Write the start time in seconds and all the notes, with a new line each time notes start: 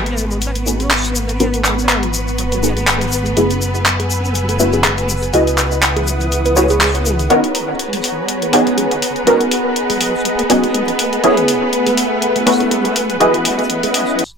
Already playing: G#1 B3 C#4 D#4 F#4 A#4 B4 F#5 A#5 C#6
0.06 G#4, closed hi-hat
0.17 shaker
0.31 shaker
0.42 closed hi-hat, shaker
0.55 A#4, closed hi-hat, shaker
0.66 B3 C#4 D#4 F#4 G#4 B4, shaker
0.80 G#4, closed hi-hat, shaker
0.91 G#4, clap, closed hi-hat, shaker
1.04 closed hi-hat, shaker
1.15 shaker
1.29 closed hi-hat, shaker
1.40 B3 C#4 D#4 F#4 A#4, closed hi-hat, shaker
1.54 closed hi-hat, shaker
1.64 clap, shaker
1.79 shaker
1.89 clap, closed hi-hat, shaker
2.03 G#4, closed hi-hat
2.14 shaker
2.28 shaker
2.38 closed hi-hat, shaker
2.52 A#4, closed hi-hat, shaker
2.63 B3 C#4 D#4 F#4 G#4 B4, shaker
2.77 G#4, closed hi-hat, shaker
2.87 G#4, clap, closed hi-hat, shaker
3.01 closed hi-hat, shaker
3.12 shaker
3.26 closed hi-hat, shaker
3.37 F#1 A3 B3 C#4 E4 F#4 G#4 B4 G#5 E6, closed hi-hat, shaker
3.51 closed hi-hat, shaker
3.62 shaker
3.75 shaker
3.86 clap, closed hi-hat, shaker
4.00 G#4, closed hi-hat
4.10 shaker
4.25 shaker
4.35 closed hi-hat, shaker
4.49 A4, closed hi-hat, shaker
4.60 A3 B3 C#4 E4 F#4 B4, shaker
4.73 G#4, closed hi-hat, shaker
4.84 G#4, clap, closed hi-hat, shaker
4.98 closed hi-hat, shaker
5.09 shaker
5.23 closed hi-hat, shaker
5.33 C#2 E4 F#4 G#4 B4 D#5 F#5 D#6, closed hi-hat, shaker
5.47 closed hi-hat, shaker
5.58 clap, shaker
5.72 shaker
5.82 clap, closed hi-hat, shaker
5.96 G#4, closed hi-hat
6.07 shaker
6.21 closed hi-hat, shaker
6.32 closed hi-hat, shaker
6.45 B4, closed hi-hat, shaker
6.56 E4 F#4 G#4 B4 C#5, shaker
6.70 G#4, closed hi-hat, shaker
6.81 G#4, clap, closed hi-hat, shaker
6.94 closed hi-hat, shaker
7.06 shaker
7.19 closed hi-hat, shaker
7.30 B3 C#4 D#4 F#4 G#4 A#4 B4 C#5 F#5 A#5, closed hi-hat
7.44 closed hi-hat
7.55 open hi-hat
7.79 closed hi-hat
7.93 G#4, open hi-hat
8.04 open hi-hat
8.28 closed hi-hat
8.42 A#4, closed hi-hat
8.53 B3 C#4 D#4 F#4 G#4 B4, open hi-hat
8.67 G#4, closed hi-hat
8.78 G#4, closed hi-hat
8.91 closed hi-hat
9.02 open hi-hat
9.16 closed hi-hat
9.27 B3 C#4 D#4 F#4 A#4 D#5, closed hi-hat
9.41 closed hi-hat
9.51 open hi-hat
9.76 closed hi-hat
9.90 G#4, open hi-hat
10.01 open hi-hat
10.25 closed hi-hat
10.39 A#4, closed hi-hat
10.50 B3 C#4 D#4 F#4 G#4 B4, open hi-hat
10.64 G#4, closed hi-hat
10.74 G#4, closed hi-hat
10.88 closed hi-hat
10.99 open hi-hat
11.13 closed hi-hat
11.23 A3 B3 C#4 E4 F#4 G#4 E5, closed hi-hat
11.37 closed hi-hat
11.48 open hi-hat
11.73 closed hi-hat
11.87 G#4, open hi-hat
11.97 open hi-hat
12.22 closed hi-hat
12.36 A4, closed hi-hat
12.46 A3 B3 C#4 E4 F#4 B4, open hi-hat
12.60 G#4, closed hi-hat
12.71 G#4, closed hi-hat
12.85 closed hi-hat
12.96 open hi-hat
13.10 closed hi-hat
13.20 C#4 E4 F#4 G#4 B4 D#5, closed hi-hat
13.34 closed hi-hat
13.45 open hi-hat
13.59 closed hi-hat
13.70 closed hi-hat
13.83 G#4, open hi-hat
13.94 open hi-hat
14.19 closed hi-hat